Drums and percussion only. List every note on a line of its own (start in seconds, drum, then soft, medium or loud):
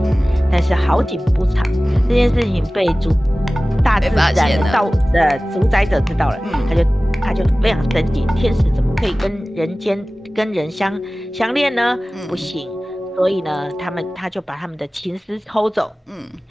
0.04 shaker soft
0.12 kick loud
0.36 shaker medium
0.58 finger snap loud
0.81 shaker soft
0.96 shaker soft
1.19 shaker soft
1.27 kick loud
1.27 shaker medium
1.65 finger snap loud
1.73 shaker medium
1.88 shaker soft
1.96 kick loud
2.19 shaker medium
2.33 kick medium
2.42 finger snap loud
2.64 shaker medium
2.88 low woodblock medium
3.02 shaker soft
3.10 kick loud
3.10 shaker soft
3.48 finger snap loud
3.56 low woodblock medium
3.56 shaker medium
3.71 shaker soft
3.79 kick loud
4.02 shaker medium
4.25 finger snap medium
4.47 shaker soft
4.62 low woodblock soft
4.62 shaker soft
4.85 shaker soft
4.93 kick loud
4.93 shaker medium
5.30 finger snap loud
5.39 shaker soft
5.53 shaker soft
5.62 kick loud
5.84 shaker medium
6.00 kick medium
6.07 finger snap loud
6.31 shaker medium
6.54 low woodblock medium
6.68 shaker soft
6.77 kick loud
6.77 shaker medium
7.14 finger snap medium
7.22 low woodblock medium
7.22 shaker medium
7.37 shaker soft
7.45 kick loud
7.68 shaker medium
7.91 finger snap loud
8.14 shaker medium
8.29 low woodblock medium
8.29 shaker soft
8.52 shaker soft
8.60 kick loud
8.60 shaker medium
8.97 finger snap loud
8.97 kick medium
8.97 low woodblock soft
9.06 clap medium
9.06 shaker medium
9.21 clap medium
9.21 shaker soft
10.35 shaker soft
10.89 shaker medium
11.35 shaker medium
11.80 shaker soft
12.18 shaker soft
12.26 shaker medium
12.72 shaker medium
12.87 shaker soft
13.18 shaker medium
13.63 shaker medium
14.01 shaker soft
14.09 shaker medium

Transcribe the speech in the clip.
嗯但是好景不长，这件事情被主大自然的造呃主宰者知道了，嗯他就他就非常生气，天使怎么可以跟人间？跟人相相恋呢，不行，嗯、所以呢，他们他就把他们的情丝抽走，嗯，